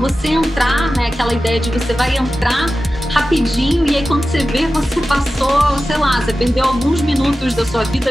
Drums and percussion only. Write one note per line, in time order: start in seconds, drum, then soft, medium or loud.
0.09 kick loud
0.09 closed hi-hat medium
0.09 ride medium
0.18 snare medium
0.26 closed hi-hat medium
0.26 ride medium
0.26 tambourine medium
0.43 snare loud
0.43 closed hi-hat medium
0.43 ride medium
0.53 ride soft
0.61 closed hi-hat medium
0.61 ride medium
0.61 tambourine medium
0.69 snare soft
0.69 tambourine soft
0.78 closed hi-hat medium
0.78 ride medium
0.87 ride soft
0.95 kick loud
0.95 closed hi-hat medium
0.95 ride medium
0.95 tambourine medium
1.12 snare loud
1.12 closed hi-hat medium
1.12 ride medium
1.21 ride soft
1.21 tambourine soft
1.29 closed hi-hat medium
1.29 ride medium
1.29 tambourine medium
1.47 closed hi-hat medium
1.47 ride medium
1.64 closed hi-hat medium
1.64 ride medium
1.64 tambourine medium
1.73 snare medium
1.81 snare loud
1.81 closed hi-hat medium
1.81 ride medium
1.90 ride soft
1.99 open hi-hat medium
1.99 ride medium
1.99 tambourine medium
2.07 kick medium
2.07 snare soft
2.07 tambourine soft
2.15 closed hi-hat medium
2.15 ride medium
2.24 snare soft
2.33 closed hi-hat medium
2.33 ride medium
2.33 tambourine medium
2.42 kick loud
2.50 snare loud
2.50 closed hi-hat medium
2.50 ride medium
2.59 snare soft
2.59 ride soft
2.59 tambourine soft
2.67 snare loud
2.67 closed hi-hat medium
2.67 ride medium
2.67 tambourine medium
2.77 ride soft
2.85 kick loud
2.85 closed hi-hat medium
2.85 ride medium
2.93 snare soft
3.02 closed hi-hat medium
3.02 ride medium
3.02 tambourine medium
3.18 snare loud
3.18 closed hi-hat loud
3.18 ride medium
3.28 ride soft
3.36 closed hi-hat medium
3.36 ride medium
3.36 tambourine medium
3.45 snare soft
3.45 tambourine soft
3.54 closed hi-hat loud
3.54 ride medium
3.62 ride soft
3.71 kick loud
3.71 closed hi-hat medium
3.71 ride medium
3.71 tambourine medium
3.88 snare loud
3.88 closed hi-hat medium
3.88 ride medium
3.96 ride soft
3.96 tambourine soft
4.05 closed hi-hat medium
4.05 ride medium
4.05 tambourine medium
4.23 closed hi-hat loud
4.23 ride medium
4.40 closed hi-hat medium
4.40 ride medium
4.40 tambourine medium
4.49 snare medium
4.57 snare loud
4.57 closed hi-hat loud
4.57 ride medium
4.66 ride soft
4.74 open hi-hat medium
4.74 ride medium
4.74 tambourine medium
4.83 kick medium
4.83 snare soft
4.83 ride soft
4.83 tambourine soft
4.92 snare medium
4.92 closed hi-hat loud
5.03 snare medium
5.08 snare loud
5.08 closed hi-hat medium
5.08 ride medium
5.08 tambourine medium
5.15 kick loud
5.15 snare medium
5.15 ride soft
5.26 snare medium
5.26 closed hi-hat medium
5.26 ride medium
5.34 kick medium
5.34 snare loud
5.34 ride medium
5.34 tambourine soft
5.38 snare loud
5.43 closed hi-hat medium
5.43 ride soft
5.43 tambourine medium
5.49 snare loud
5.49 ride medium
5.61 kick loud
5.61 closed hi-hat loud
5.61 crash medium
5.61 ride medium
5.69 snare soft
5.78 closed hi-hat medium
5.78 ride medium
5.78 tambourine medium
5.95 snare loud
5.95 closed hi-hat medium
5.95 ride medium
6.03 ride soft
6.12 closed hi-hat medium
6.12 ride medium
6.12 tambourine medium
6.21 snare soft
6.21 tambourine soft
6.29 closed hi-hat medium
6.29 ride medium
6.38 ride soft
6.46 kick loud
6.46 closed hi-hat medium
6.46 ride medium
6.46 tambourine medium
6.64 snare loud
6.64 closed hi-hat medium
6.64 ride medium
6.72 ride soft
6.72 tambourine soft
6.81 closed hi-hat medium
6.81 ride medium
6.81 tambourine medium
6.99 closed hi-hat loud
6.99 ride medium
7.16 closed hi-hat medium
7.16 ride medium
7.16 tambourine medium
7.24 snare medium
7.33 snare loud
7.33 closed hi-hat loud
7.33 ride loud
7.42 ride soft
7.50 open hi-hat medium
7.50 ride medium
7.50 tambourine medium
7.59 kick medium
7.59 snare soft
7.59 tambourine soft
7.67 closed hi-hat medium
7.67 ride medium
7.76 snare medium
7.85 closed hi-hat medium
7.85 ride medium
7.85 tambourine medium
7.93 kick loud
8.01 snare loud
8.01 closed hi-hat medium
8.01 ride medium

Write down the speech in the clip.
você entrar, né? Aquela ideia de você vai entrar rapidinho e aí quando você vê, você passou, sei lá, você perdeu alguns minutos da sua vida,